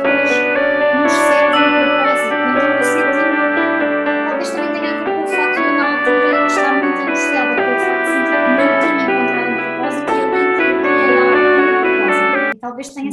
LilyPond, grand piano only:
\new Staff \with { instrumentName = "Grand piano" } { \time 5/4 \key g \lydian \tempo 4 = 120 cis'8 b8 cis'8 d'8 e'8 d'8 d'8 cis'8 d'8 d'8 | cis'8 b8 cis'8 d'8 e'8 d'8 d'8 cis'8 d'8 d'8 | g'8 fis'8 e'8 d'8 b8 d'8 g'8 fis'8 e'8 d'8 | g'8 fis'8 e'8 d'8 cis'8 e'8 g'8 fis'8 e'8 d'8 |
a'8 fis'8 e'8 d'8 b8 d'8 fis'8 e'8 d'8 cis'8 | }